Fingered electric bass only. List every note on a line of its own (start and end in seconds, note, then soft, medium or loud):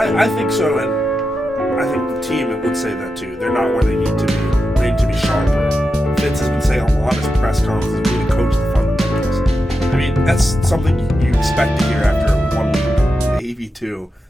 3.82 4.01 A1 medium
4.06 4.25 A1 medium
4.29 4.48 A1 medium
4.53 4.72 A1 medium
4.76 4.95 A1 loud
4.99 5.19 A1 medium
5.23 5.43 A1 medium
5.47 5.85 D2 medium
5.93 6.13 D2 loud
6.18 6.37 D2 medium
6.41 6.60 D2 medium
6.65 6.84 D2 medium
6.88 7.07 D2 medium
7.11 7.30 D2 medium
7.35 7.54 G#1 medium
7.58 7.77 A1 medium
7.82 8.01 A1 medium
8.05 8.24 A1 medium
8.29 8.48 A1 medium
8.52 8.71 A1 medium
8.75 8.95 A1 medium
9.00 9.19 A1 medium
9.23 9.42 F#1 medium
9.46 9.65 F1 medium
9.69 9.88 F1 medium
9.92 10.12 F1 medium
10.16 10.36 F1 medium
10.40 10.59 F1 medium
10.63 10.83 F1 medium
10.86 11.06 F1 medium
11.10 11.29 C2 medium
11.33 11.53 D2 medium
11.57 11.76 D2 medium
11.81 12.00 D2 medium
12.04 12.23 D2 medium
12.27 12.47 D2 medium
12.52 12.71 D2 medium
12.75 12.94 C#2 medium
12.98 13.37 C2 medium